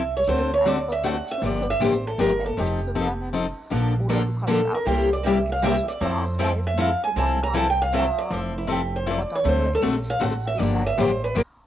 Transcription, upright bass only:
Already playing: C2
0.27 D2
1.42 G1
1.80 A1
2.18 G1
2.57 F1
3.72 A#1
4.86 C2
6.01 F2
7.16 C2
8.30 F1
9.45 D2
9.83 A#1
10.21 A1
10.60 G1
10.98 A1
11.37 G1

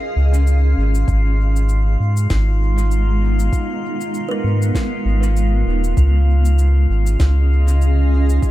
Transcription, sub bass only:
0.16 C#2
0.78 G#1
1.08 G#1
2.00 G#2
2.30 G#1
4.44 G#2
5.05 G#1
5.67 D#1
5.97 C#2
6.90 G#1
7.20 C#2

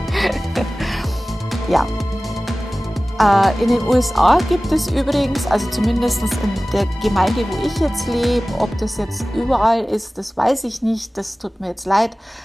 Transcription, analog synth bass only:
0.32 E1
0.44 E2
0.80 E1
0.92 E1
1.28 A1
1.40 A2
1.76 A1
1.88 A1
2.24 A1
2.36 A1
2.72 G1
2.84 A1
3.20 A1
3.32 A2
3.68 A1
3.80 A1
4.16 A1
4.28 A1
4.64 G1
4.76 A1
5.12 B1
5.24 F#1
5.60 B1
5.72 B1
6.08 B1
6.20 B1
6.56 F#1
6.68 B1
7.04 E1
7.16 E2
7.52 E1
7.64 E1
8.00 E1
8.12 E1
8.48 E1
8.60 E1
8.96 G1
9.08 G2
9.44 G1
9.56 G1

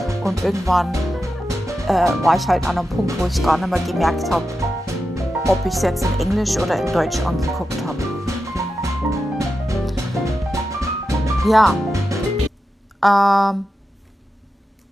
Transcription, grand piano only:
0.00 F4 C5 D5 F5
0.84 G5
0.94 D#3 G3 B3 F4 D#5
1.14 B4
1.26 A#4
1.40 G#4
1.54 A#4
1.69 D5
1.83 D#5
1.91 G5
2.02 A#5
2.07 D3 A#3 C4 D#4 D6
2.26 A#5
2.91 D3 A#3 C4 G#4
3.37 D#3 A#3 D4 F4
3.78 F4 F5
3.94 D#3 A#3 D4 G4 D5 D#5 G5
4.23 F4 F5
4.34 D#4 G4 A#4 D#5
4.62 A#4 F5 G5 A#5
4.90 F3 A#3 C4 A4
5.20 E4 C5 C#5 E5
5.35 A#4 E5 G5 A#5
5.65 F#4 F#5
5.76 F4 G#4 C5 F5
6.04 A#4 A#5
6.47 F3 G#3 D#4 G4
6.61 F4 G#4 C5 F5
6.78 G4 C5 D#5 G5
7.07 F4 F5
7.17 D#4 A4 C5 D#5
7.32 D3 A#3 C4 F#4
7.48 A#4 D5 F#5 A#5
7.70 D3 A#3 C4 F#4
7.99 D3 G3 A#3 F4
8.04 D6
8.47 C6
8.59 A#5
8.70 G#5
8.78 A#5
8.88 C6
9.02 D3 G#3 C4 D4 A#5
9.16 G#5
9.32 G5
9.46 F5
9.60 D#5
9.70 F3 G#3 B3 G4
9.74 D5
10.15 D3 A#3 C4 F4 F5
10.29 D#5
10.46 G5
10.57 A#5
10.74 D6
10.87 D#6
11.03 G5
11.11 D3 A#3 C4 D#4 A#5
11.30 D6
11.42 C6
11.59 A#5
11.67 D3 G#3 C4 F4 G5
11.87 F5
12.11 D#3 G3 B3 F4
12.40 C3 D#3 A#3 D4

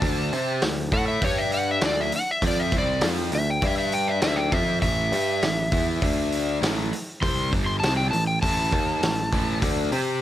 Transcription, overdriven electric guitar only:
0.02 D3 A3 D4
0.33 C4 G4 C5
0.62 D3 A3
0.92 A3 E4 A4
1.22 G3 D4 G4
1.81 D3 A3 D4
2.42 F3 C4 F4
2.72 C3 G3 C4
3.01 F3 C4 F4
3.33 D3 A3
3.61 G3 D4 G4
4.21 D3 A3 D4
4.51 F3 C4 F4
4.82 A2 E3 A3
5.12 G3 D4 G4
5.43 A2 E3
5.72 E3 B3 E4
6.02 D3 A3 D4
6.61 A2 E3 A3
7.21 C3 G3 C4
7.51 G2 D3 G3
7.82 C3 G3 C4
8.13 A2 E3
8.43 A2 E3 A3
8.71 D#3 A#3 D#4
9.02 A2 E3
9.32 A2 E3 A3
9.61 D3 A3 D4
9.92 C4 G4 C5

